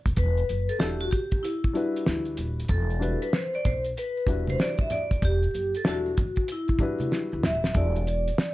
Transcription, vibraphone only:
0.18 0.71 B4 loud
0.69 0.81 A4 medium
0.80 0.99 G4 medium
1.01 1.06 F#4 medium
1.11 1.44 G4 medium
1.43 2.34 E4 medium
2.71 3.24 A4 medium
3.22 3.32 B4 medium
3.34 3.55 C5 medium
3.55 3.60 D5 medium
3.66 3.80 C5 medium
3.98 4.51 B4 medium
4.50 4.61 C5 medium
4.61 4.70 D5 medium
4.81 4.86 E5 loud
4.92 5.24 D5 loud
5.25 5.72 G4 medium
5.77 5.87 A4 medium
5.88 6.46 F#4 medium
6.52 7.41 E4 medium
7.46 7.77 E5 loud
7.77 8.53 D5 loud

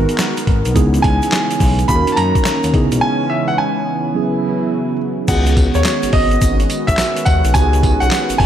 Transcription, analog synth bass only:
0.48 0.63 G#1 medium
0.66 0.74 B1 medium
0.76 0.99 C#2 loud
1.04 1.19 C#2 loud
1.61 1.84 B1 medium
1.89 2.04 D#2 loud
2.08 2.12 F#2 medium
2.17 2.33 F#2 medium
2.64 2.72 D#2 medium
2.74 2.89 C#2 loud
2.92 3.00 B1 loud
5.28 5.67 C#2 loud
5.75 5.83 D#2 loud
6.03 6.07 G#1 soft
6.13 6.37 G#1 medium
6.42 6.65 G#1 loud
6.88 6.97 B1 loud
7.27 7.42 D#2 medium
7.45 7.53 B1 medium
7.55 7.94 C#2 loud
8.02 8.10 B1 medium
8.30 8.34 G#1 soft
8.40 8.46 G#1 medium

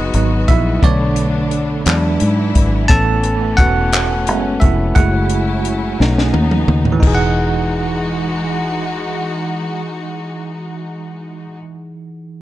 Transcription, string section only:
0.00 0.81 F#3 medium
0.00 0.81 G#3 medium
0.00 2.86 B3 medium
0.00 0.81 F#4 medium
0.82 1.84 D3 medium
0.82 1.85 A3 medium
0.82 1.85 D4 medium
1.85 2.88 D3 medium
1.85 4.93 E3 medium
1.85 2.88 E4 medium
2.90 4.94 A2 medium
2.90 4.94 B3 medium
2.90 4.94 C#4 medium
4.97 7.02 C#3 medium
4.97 5.99 F#3 medium
4.97 7.02 C#4 medium
4.97 5.99 E4 medium
6.00 7.02 B3 medium
6.00 7.02 D#4 medium
7.03 11.57 E3 medium
7.03 11.57 G#3 medium
7.03 11.57 D#4 medium
7.03 11.57 F#4 medium

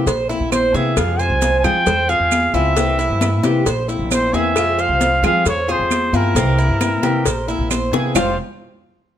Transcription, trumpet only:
0.54 0.77 C5 loud
0.76 0.99 E5 medium
0.97 1.21 F5 medium
1.20 1.59 G#5 loud
1.59 1.66 G#5 medium
1.64 2.11 G5 loud
2.09 2.56 F5 loud
2.54 3.44 E5 medium
4.13 4.36 C5 loud
4.35 4.82 E5 loud
4.80 5.24 F5 loud
5.26 5.46 F5 loud
5.48 5.73 C#5 loud
5.71 6.17 C5 loud
6.16 7.72 A#4 medium
8.17 8.37 C5 medium

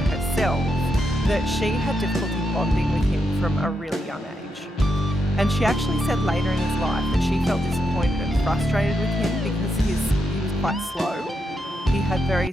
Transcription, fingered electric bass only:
0.06 0.91 F1 loud
0.94 1.24 D1 medium
1.26 1.79 D1 loud
1.83 2.67 A1 loud
2.71 3.01 D1 loud
3.03 3.56 G1 medium
4.80 5.64 G1 loud
5.69 7.10 D1 loud
7.15 7.98 F1 loud
8.04 8.32 D1 loud
8.35 8.87 D1 loud
8.91 9.75 A1 loud
9.80 10.08 D1 medium
10.11 10.63 G1 loud
11.87 12.47 F1 loud

